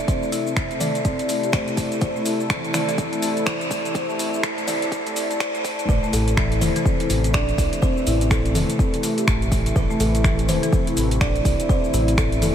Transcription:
Already playing: analog synth pad C3 A3 E4 A4
0.08 marimba C4, kalimba C5, kick, closed hi-hat, cabasa
0.22 marimba E4, cabasa
0.32 marimba E4, open hi-hat, cabasa
0.47 marimba C4, cabasa
0.56 finger snap, kick, closed hi-hat, cabasa
0.71 marimba C4, closed hi-hat, cabasa
0.80 marimba A3, kalimba D5, open hi-hat, mid tom, cabasa
0.95 closed hi-hat, cabasa
1.05 marimba C4, kick, closed hi-hat, cabasa
1.19 closed hi-hat, cabasa
1.29 marimba A3, open hi-hat, cabasa
1.43 marimba G4, closed hi-hat, cabasa
1.52 marimba A3, kalimba C5, finger snap, kick, closed hi-hat, cabasa
1.68 closed hi-hat, cabasa
1.77 marimba A3, kick, open hi-hat, cabasa
1.92 closed hi-hat, cabasa
2.01 kalimba C5, kick, closed hi-hat, cabasa
2.16 marimba A3, cabasa
2.26 open hi-hat, cabasa
2.40 cabasa
2.50 marimba E3, finger snap, kick, closed hi-hat, cabasa
2.64 closed hi-hat, cabasa
2.74 kalimba D5, finger snap, open hi-hat, mid tom, cabasa
2.88 marimba E3, closed hi-hat, cabasa
2.98 kick, closed hi-hat, cabasa
3.12 marimba A3, closed hi-hat, cabasa
3.22 open hi-hat, cabasa
3.37 closed hi-hat, cabasa
3.46 marimba E3, kalimba C5, finger snap, kick, closed hi-hat, cabasa
3.61 closed hi-hat, cabasa
3.71 kick, open hi-hat, cabasa
3.85 marimba E3, closed hi-hat, cabasa
3.94 kalimba C5, kick, closed hi-hat, cabasa
4.09 marimba A3, cabasa
4.19 open hi-hat, cabasa
4.34 cabasa
4.43 finger snap, kick, closed hi-hat, cabasa
4.58 marimba A3, closed hi-hat, cabasa
4.67 kalimba D5, open hi-hat, mid tom, cabasa
4.82 closed hi-hat, cabasa
4.92 kick, closed hi-hat, cabasa
5.06 marimba A3, closed hi-hat, cabasa
5.16 open hi-hat, cabasa
5.30 marimba A3, closed hi-hat, cabasa
5.40 kalimba C5, finger snap, kick, closed hi-hat, cabasa
5.55 marimba A3, closed hi-hat, cabasa
5.64 kick, open hi-hat, cabasa
5.79 marimba A3, closed hi-hat, cabasa
5.89 analog synth bass A1, analog synth pad C3 E3 A3 E4, kalimba B4, kick, cabasa
6.03 marimba A3, cabasa
6.13 analog synth bass A1, kalimba A4, open hi-hat, cabasa
6.28 closed hi-hat, cabasa
6.37 marimba E3, finger snap, kick, cabasa
6.52 closed hi-hat, cabasa
6.61 analog synth bass E1, kalimba C5, open hi-hat, mid tom, cabasa
6.76 marimba E3, closed hi-hat, cabasa
6.86 marimba C4, kick, cabasa
7.00 marimba E4, closed hi-hat, cabasa
7.10 analog synth bass A1, open hi-hat, cabasa
7.24 closed hi-hat, cabasa
7.34 marimba D4, kalimba D5, finger snap, kick, cabasa
7.49 closed hi-hat, cabasa
7.58 analog synth bass C2, kick, open hi-hat, cabasa
7.73 closed hi-hat, cabasa
7.82 marimba C4, kalimba C5, kick, cabasa
7.97 marimba E4, cabasa
8.07 analog synth bass A1, marimba E4, open hi-hat, cabasa
8.21 marimba C4, closed hi-hat, cabasa
8.30 kalimba A4, finger snap, kick, cabasa
8.46 marimba C4, closed hi-hat, cabasa
8.55 analog synth bass E1, marimba A3, kalimba A4, open hi-hat, mid tom, cabasa
8.70 closed hi-hat, cabasa
8.79 marimba C4, kick, cabasa
8.94 closed hi-hat, cabasa
9.03 marimba A3, open hi-hat, cabasa
9.18 marimba G4, closed hi-hat, cabasa
9.28 analog synth bass A1, marimba A3, finger snap, kick, cabasa
9.42 closed hi-hat, cabasa
9.52 marimba A3, kick, open hi-hat, cabasa
9.66 closed hi-hat, cabasa
9.76 analog synth bass A1, kalimba B4, kick, cabasa
9.90 marimba A3, cabasa
10.00 analog synth bass A1, kalimba A4, open hi-hat, cabasa
10.15 closed hi-hat, cabasa
10.24 marimba E3, finger snap, kick, cabasa
10.39 closed hi-hat, cabasa
10.49 analog synth bass E1, kalimba C5, open hi-hat, mid tom, cabasa
10.63 marimba E3, closed hi-hat, cabasa
10.73 marimba C4, kick, cabasa
10.87 marimba E4, closed hi-hat, cabasa
10.97 analog synth bass A1, open hi-hat, cabasa
11.11 closed hi-hat, cabasa
11.21 marimba D4, kalimba D5, finger snap, kick, cabasa
11.36 closed hi-hat, cabasa
11.45 analog synth bass C2, kick, open hi-hat, cabasa
11.60 closed hi-hat, cabasa
11.69 marimba C4, kalimba C5, kick, cabasa
11.84 marimba E4, cabasa
11.94 analog synth bass A1, marimba E4, open hi-hat, cabasa
12.08 marimba C4, closed hi-hat, cabasa
12.18 kalimba A4, finger snap, kick, cabasa
12.32 marimba C4, closed hi-hat, cabasa
12.42 analog synth bass E1, marimba A3, kalimba A4, open hi-hat, mid tom, cabasa

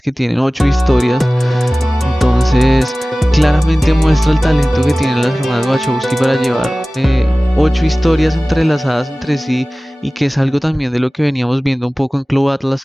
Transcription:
0.60 808-style bass B1, steel-string acoustic guitar F#3 F#4, string section B4 F#5 A5 D6, closed hi-hat
0.80 closed hi-hat
0.90 steel-string acoustic guitar A3 A4
1.00 closed hi-hat
1.20 808-style bass B2, steel-string acoustic guitar B3 B4, closed hi-hat
1.40 closed hi-hat
1.50 steel-string acoustic guitar B3 B4
1.61 closed hi-hat
1.67 808-style bass D2, steel-string acoustic guitar A4, closed hi-hat
1.72 steel-string acoustic guitar A3, closed hi-hat
1.81 steel-string acoustic guitar A3 A4, closed hi-hat
2.01 steel-string acoustic guitar F#3 F#4, closed hi-hat
2.21 808-style bass B1, steel-string acoustic guitar F#3 F#4, closed hi-hat
2.41 closed hi-hat
2.51 808-style bass A1, steel-string acoustic guitar A3 A4
2.61 closed hi-hat
2.81 steel-string acoustic guitar B3 B4, closed hi-hat
2.88 closed hi-hat
2.95 closed hi-hat
3.02 closed hi-hat
3.12 steel-string acoustic guitar B3 B4
3.22 808-style bass B1, closed hi-hat
3.31 steel-string acoustic guitar A3 A4
3.41 steel-string acoustic guitar F#3 F#4, closed hi-hat
3.62 closed hi-hat
3.82 808-style bass A1, steel-string acoustic guitar G3 G4, string section G4 E5, closed hi-hat
4.02 closed hi-hat
4.12 steel-string acoustic guitar A3 A4
4.22 closed hi-hat
4.42 steel-string acoustic guitar B3 B4, closed hi-hat
4.63 closed hi-hat
4.73 808-style bass E2, steel-string acoustic guitar B3 B4
4.83 closed hi-hat
4.90 steel-string acoustic guitar A4, closed hi-hat
4.94 steel-string acoustic guitar A3, closed hi-hat
5.03 steel-string acoustic guitar A3 A4, closed hi-hat
5.23 steel-string acoustic guitar G3 G4, closed hi-hat
5.43 steel-string acoustic guitar G3 G4, closed hi-hat
5.63 closed hi-hat
5.73 steel-string acoustic guitar A3 A4
5.83 closed hi-hat
6.03 steel-string acoustic guitar B3 B4, closed hi-hat
6.10 closed hi-hat
6.17 closed hi-hat
6.24 closed hi-hat
6.34 steel-string acoustic guitar B3 B4
6.44 closed hi-hat
6.54 steel-string acoustic guitar A3 A4
6.64 steel-string acoustic guitar F#3 F#4, closed hi-hat
6.84 closed hi-hat
6.94 closed hi-hat
7.04 808-style bass B1, steel-string acoustic guitar F#3, string section B3 A4 D5 F#5

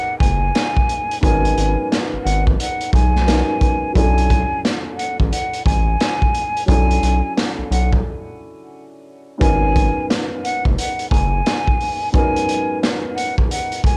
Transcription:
Already playing: upright piano G#2 F#3 B3 C#4 D#4 A#4, flute F#5
0.19 analog synth bass F#1, flute G#5, kick, closed hi-hat
0.55 snare, closed hi-hat
0.77 kick
0.89 closed hi-hat
1.11 closed hi-hat
1.21 analog synth bass G#1, upright piano G#2 F#3 B3 C#4, flute G#5, kick, closed hi-hat
1.26 upright piano D#4 A#4
1.45 closed hi-hat
1.57 analog synth bass G#1, closed hi-hat
1.92 snare, closed hi-hat
2.13 analog synth bass G#1
2.24 analog synth bass G#1, flute F#5, closed hi-hat
2.47 kick
2.60 flute F#5, closed hi-hat
2.81 closed hi-hat
2.93 analog synth bass B1, flute G#5, kick, closed hi-hat
3.16 snare
3.25 upright piano G#2 F#3 B3 C#4 D#4 A#4, snare, closed hi-hat
3.61 kick, closed hi-hat
3.93 analog synth bass B1, upright piano F#3 C#4 D4, kick
3.97 upright piano E4 A4, flute G#5, closed hi-hat
4.18 closed hi-hat
4.30 kick, closed hi-hat
4.65 snare, closed hi-hat
4.97 flute F#5, closed hi-hat
5.20 analog synth bass A1, kick
5.32 flute F#5, closed hi-hat
5.53 closed hi-hat
5.65 analog synth bass A1, flute G#5, kick, closed hi-hat
6.00 snare, closed hi-hat
6.22 kick
6.34 closed hi-hat
6.57 closed hi-hat
6.66 analog synth bass B1, upright piano F#3 C#4 D4, flute G#5, kick, closed hi-hat
6.70 upright piano E4 A4
6.91 closed hi-hat
7.03 analog synth bass B1, closed hi-hat
7.37 snare, closed hi-hat
7.58 analog synth bass B1
7.71 analog synth bass B1, flute F#5, closed hi-hat
7.93 kick
9.38 analog synth bass G#1, upright piano G#2 F#3 B3 C#4, kick
9.42 upright piano D#4 A#4, flute G#5, closed hi-hat
9.76 kick, closed hi-hat
10.10 snare, closed hi-hat
10.44 flute F#5, closed hi-hat
10.65 analog synth bass F#1, kick
10.78 flute F#5, closed hi-hat
10.99 closed hi-hat
11.10 analog synth bass F#1, flute G#5, kick, closed hi-hat
11.46 snare, closed hi-hat
11.68 kick
11.80 open hi-hat
12.12 upright piano G#2 F#3 B3 C#4, flute G#5, kick, closed hi-hat
12.17 upright piano D#4 A#4
12.36 closed hi-hat
12.49 closed hi-hat
12.83 snare, closed hi-hat
13.15 flute F#5, closed hi-hat
13.38 kick
13.51 flute F#5, closed hi-hat
13.72 closed hi-hat
13.84 flute G#5, kick, closed hi-hat

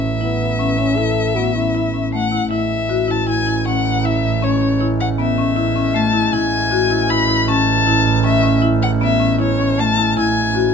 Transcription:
Already playing: double bass A1, violin E5
0.21 french horn B3, marimba E4
0.59 marimba C#4
0.78 marimba C#4, french horn C#4
0.97 marimba E4, french horn A4
1.35 marimba B3, french horn F#4
1.55 marimba C#4, french horn E4
1.75 marimba E4
1.94 marimba C#4
2.13 marimba A3, violin F#5
2.32 marimba E4
2.50 double bass A1, woodwind section G#3 A3 C#4, marimba E4, violin E5
2.89 marimba F#4
3.08 marimba E4, violin A5
3.27 marimba E4, violin G#5
3.47 marimba E4
3.65 marimba C#4, violin F#5
4.04 marimba E4, violin E5
4.43 marimba C#4, violin C#5
4.61 marimba C#4
4.81 marimba E4
5.00 violin F#5
5.18 marimba B3, violin E5
5.38 marimba C#4
5.56 marimba E4
5.76 marimba C#4
5.94 marimba A3, violin A5
6.13 marimba E4
6.33 double bass A1, marimba E4, violin G#5
6.71 marimba F#4
6.91 marimba E4
7.09 marimba E4, violin B5
7.28 marimba E4
7.48 marimba C#4, violin A5
7.87 marimba E4
8.24 marimba C#4, violin E5
8.43 marimba C#4
8.62 marimba E4
8.82 violin F#5
9.01 marimba B3, violin E5
9.20 marimba C#4
9.39 marimba E4, violin C#5
9.59 marimba C#4
9.78 marimba A3, violin A5
9.98 marimba E4
10.16 double bass A1, marimba E4, violin G#5
10.55 marimba F#4

